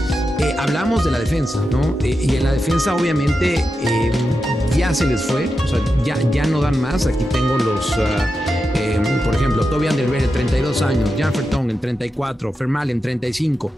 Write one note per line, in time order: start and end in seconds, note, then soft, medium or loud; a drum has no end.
0.00 0.09 C4 medium
0.00 0.09 D#4 medium
0.00 0.10 F#4 medium
0.00 2.42 A#4 medium
0.00 0.12 F#5 loud
0.09 0.31 G#1 loud
0.09 1.18 C4 medium
0.09 1.18 D#4 medium
0.09 1.18 F#4 medium
0.09 0.18 B4 medium
0.09 0.40 G#5 loud
0.09 kick loud
0.09 closed hi-hat medium
0.17 1.22 C5 medium
0.28 closed hi-hat medium
0.39 1.00 F5 loud
0.39 kick loud
0.39 closed hi-hat medium
0.39 tambourine medium
0.56 0.61 D#2 soft
0.56 closed hi-hat soft
0.67 snare loud
0.67 closed hi-hat medium
0.67 tambourine loud
0.85 0.90 D#2 medium
0.85 closed hi-hat medium
0.96 1.17 D#2 medium
0.96 2.09 D#5 medium
0.96 kick loud
0.96 open hi-hat medium
0.96 tambourine medium
1.14 snare medium
1.14 closed hi-hat medium
1.26 1.38 G#1 medium
1.26 kick loud
1.26 closed hi-hat medium
1.26 tambourine medium
1.43 closed hi-hat soft
1.54 1.66 G#2 loud
1.54 2.35 C4 medium
1.54 2.35 D#4 medium
1.54 2.36 F#4 medium
1.54 2.36 G#4 medium
1.54 closed hi-hat medium
1.54 tambourine medium
1.72 kick medium
1.72 closed hi-hat soft
1.83 kick medium
1.83 closed hi-hat medium
2.00 2.09 G#2 loud
2.00 kick medium
2.00 closed hi-hat medium
2.12 kick loud
2.12 open hi-hat medium
2.29 2.37 B1 loud
2.29 snare loud
2.29 closed hi-hat medium
2.40 2.62 A#1 loud
2.40 6.98 G#3 medium
2.40 6.98 A#3 medium
2.40 3.49 C#4 loud
2.40 6.98 C#4 loud
2.40 3.49 D#4 medium
2.40 3.49 G#4 medium
2.40 3.50 C5 loud
2.40 kick loud
2.40 closed hi-hat medium
2.58 closed hi-hat medium
2.70 3.29 D#5 loud
2.70 kick loud
2.70 closed hi-hat medium
2.70 tambourine medium
2.87 2.91 F2 medium
2.87 closed hi-hat soft
2.98 snare loud
2.98 closed hi-hat medium
2.98 tambourine loud
3.16 3.20 F2 medium
3.16 closed hi-hat medium
3.27 3.48 F2 loud
3.27 3.56 F5 loud
3.27 kick loud
3.27 closed hi-hat medium
3.27 tambourine medium
3.45 snare medium
3.45 closed hi-hat medium
3.56 3.69 D#2 loud
3.56 3.86 G#5 loud
3.56 kick loud
3.56 closed hi-hat medium
3.56 tambourine medium
3.73 closed hi-hat soft
3.84 3.97 A#2 loud
3.84 4.66 C#4 medium
3.84 4.66 D#4 medium
3.84 4.66 G#4 medium
3.84 4.66 C5 medium
3.84 4.39 A#5 loud
3.84 closed hi-hat medium
3.84 tambourine medium
4.02 kick medium
4.02 closed hi-hat medium
4.14 snare loud
4.14 closed hi-hat medium
4.14 tambourine loud
4.31 4.39 A#2 medium
4.31 closed hi-hat medium
4.43 4.51 A#5 loud
4.43 open hi-hat medium
4.43 tambourine medium
4.60 4.68 B1 medium
4.60 closed hi-hat medium
4.70 4.92 A#1 loud
4.70 4.79 C4 medium
4.70 5.80 D#4 medium
4.70 5.80 G#4 medium
4.70 5.80 C5 medium
4.70 4.99 G#5 loud
4.70 kick loud
4.70 closed hi-hat medium
4.77 5.83 C#4 medium
4.89 closed hi-hat medium
5.00 5.30 F5 loud
5.00 kick medium
5.00 closed hi-hat medium
5.00 tambourine medium
5.17 5.22 F2 soft
5.17 closed hi-hat soft
5.29 5.37 D#5 medium
5.29 snare loud
5.29 closed hi-hat medium
5.29 tambourine medium
5.46 5.51 F2 soft
5.46 closed hi-hat medium
5.58 5.79 F2 loud
5.58 6.70 C#5 medium
5.58 kick medium
5.58 closed hi-hat medium
5.58 tambourine medium
5.75 kick medium
5.75 snare medium
5.75 closed hi-hat medium
5.86 5.99 A#1 loud
5.86 kick loud
5.86 closed hi-hat medium
5.86 tambourine medium
6.04 closed hi-hat soft
6.15 6.28 A#2 loud
6.15 6.23 C4 medium
6.15 6.97 D#4 medium
6.15 6.97 G#4 medium
6.15 6.97 C#5 medium
6.15 closed hi-hat medium
6.15 tambourine medium
6.21 7.00 C#4 medium
6.33 kick medium
6.33 closed hi-hat medium
6.44 snare loud
6.44 closed hi-hat medium
6.44 tambourine medium
6.62 6.70 A#2 loud
6.62 kick medium
6.62 closed hi-hat medium
6.73 open hi-hat medium
6.73 tambourine medium
6.91 6.99 F#1 medium
6.91 closed hi-hat medium
7.01 7.23 F1 loud
7.01 9.30 F3 medium
7.01 9.30 C4 medium
7.01 8.10 D#4 medium
7.01 9.30 D#4 medium
7.01 8.10 F4 medium
7.01 8.10 A4 medium
7.01 9.30 A4 medium
7.01 8.11 C5 loud
7.01 kick loud
7.01 closed hi-hat medium
7.20 closed hi-hat medium
7.30 7.92 D#5 loud
7.30 kick medium
7.30 closed hi-hat medium
7.30 tambourine medium
7.48 7.53 C2 medium
7.48 closed hi-hat soft
7.59 snare loud
7.59 closed hi-hat medium
7.59 tambourine loud
7.77 7.82 C2 medium
7.77 closed hi-hat medium
7.88 8.10 C2 medium
7.88 kick medium
7.88 closed hi-hat medium
7.88 tambourine medium
7.92 8.19 F5 loud
8.06 snare medium
8.06 closed hi-hat medium
8.17 8.30 A1 loud
8.17 8.47 A5 loud
8.17 kick loud
8.17 closed hi-hat medium
8.17 tambourine medium
8.35 closed hi-hat soft
8.45 8.59 F2 loud
8.45 9.27 D#4 medium
8.45 9.27 F4 medium
8.45 9.28 A4 medium
8.45 8.54 A#4 medium
8.45 9.04 F5 loud
8.45 closed hi-hat medium
8.45 tambourine medium
8.53 9.31 C5 medium
8.64 kick medium
8.64 closed hi-hat soft
8.75 snare loud
8.75 closed hi-hat medium
8.75 tambourine medium
8.92 9.01 F2 loud
8.92 closed hi-hat medium
9.04 9.34 F5 medium
9.04 open hi-hat medium
9.04 tambourine medium
9.21 9.30 G#1 medium
9.21 closed hi-hat medium
9.32 9.54 G1 loud
9.32 10.41 D3 medium
9.32 11.58 G3 medium
9.32 10.41 F4 medium
9.32 11.58 F4 medium
9.32 10.41 G#4 medium
9.32 11.58 G#4 medium
9.32 10.41 B4 medium
9.32 11.58 B4 loud
9.32 11.03 D#5 medium
9.32 kick loud
9.32 closed hi-hat medium
9.51 closed hi-hat medium
9.62 kick medium
9.62 closed hi-hat medium
9.62 tambourine medium
9.79 9.84 D2 medium
9.79 closed hi-hat soft
9.90 snare loud
9.90 closed hi-hat medium
9.90 tambourine loud
10.08 10.13 D2 soft
10.08 closed hi-hat medium
10.19 10.40 D2 medium
10.19 kick medium
10.19 open hi-hat medium
10.19 tambourine medium
10.37 snare medium
10.37 closed hi-hat medium
10.48 10.61 B1 loud
10.48 kick loud
10.48 closed hi-hat medium
10.48 tambourine medium
10.65 closed hi-hat soft
10.76 10.90 G2 loud
10.76 11.58 D4 medium
10.76 11.58 F4 medium
10.76 11.58 G#4 medium
10.76 11.58 D5 loud
10.76 closed hi-hat medium
10.76 tambourine medium
10.94 kick medium
10.94 closed hi-hat medium
11.06 snare medium
11.06 closed hi-hat medium
11.23 11.31 G2 medium
11.23 snare medium
11.23 closed hi-hat medium
11.35 snare medium
11.35 open hi-hat medium
11.52 11.58 C#2 medium
11.52 snare medium
11.52 closed hi-hat medium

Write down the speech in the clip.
Eh, hablamos de la defensa, ¿no? Eh, y en la defensa, obviamente, eh, ya se les fue, o sea, ya, ya no dan más. Aquí tengo los, uh, por ejemplo, Toby Anderberg, 32 años, Jan Fertong en 34, Fermal en 35.